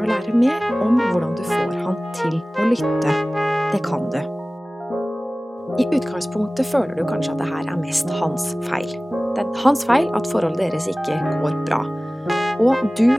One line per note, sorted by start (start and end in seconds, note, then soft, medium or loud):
0.00 0.67 F3 medium
0.00 0.68 F4 medium
0.00 0.69 G#4 medium
0.00 0.70 D#5 medium
0.08 0.17 C5 medium
0.46 0.58 G#4 medium
0.60 0.69 G#4 medium
0.69 1.49 A#3 medium
0.69 1.49 G#4 medium
0.69 1.50 C5 medium
0.69 1.50 C#5 medium
0.98 1.10 A#4 medium
1.47 2.77 F3 medium
1.47 2.78 F4 medium
1.47 2.79 G#4 medium
1.47 1.63 G#4 medium
1.52 2.80 D#5 medium
2.18 2.27 A#4 medium
2.55 2.68 C5 medium
2.78 3.83 D#3 medium
2.78 3.84 D#4 medium
2.78 3.85 G#4 medium
2.84 3.85 C#5 medium
3.08 3.21 G#4 medium
3.35 3.73 G#4 medium
3.84 4.88 F3 medium
3.84 4.89 F4 medium
3.84 4.90 G#4 medium
3.89 3.95 D5 medium
3.95 4.94 D#5 medium
4.39 4.64 A#5 medium
4.65 4.80 G#5 medium
4.80 5.05 F5 medium
4.90 5.70 A#3 medium
4.90 5.70 G#4 medium
4.90 5.71 C5 medium
4.90 5.71 C#5 medium
5.68 6.98 F3 medium
5.68 6.99 F4 medium
5.68 5.78 G4 medium
5.73 7.00 D#5 medium
5.77 7.03 G#4 medium
7.00 8.04 D#3 medium
7.00 8.05 C#4 medium
7.00 7.10 G4 medium
7.04 8.06 D#5 medium
7.09 8.09 G#4 medium
8.05 9.09 F3 medium
8.05 9.10 F4 medium
8.05 8.15 G4 medium
8.10 9.12 D#5 medium
8.14 9.11 G#4 medium
9.11 9.91 A#3 medium
9.11 9.91 G#4 medium
9.11 9.92 C5 medium
9.11 9.92 C#5 medium
9.89 11.19 F3 medium
9.89 11.20 F4 medium
9.89 11.21 G#4 medium
9.94 10.00 D5 medium
10.00 10.69 D#5 medium
10.70 10.95 D#5 medium
10.97 11.11 G5 medium
11.12 11.37 G#5 medium
11.20 12.25 D#3 medium
11.20 12.26 C#4 medium
11.20 11.31 G4 medium
11.25 12.27 D#5 medium
11.30 12.28 G#4 medium
12.26 13.17 F3 medium
12.26 13.17 F4 medium
12.26 13.17 G#4 medium
12.26 12.51 G#4 loud
12.31 12.37 C#5 medium
12.37 13.17 D#5 medium
12.71 12.80 C5 medium
13.08 13.17 G#4 medium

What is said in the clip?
du å lære mer om hvordan du får han til å lytte. Det kan du. I utgangspunktet føler du kanskje at det her er mest hans feil. Det er hans feil at forholdet deres ikke går bra. Og du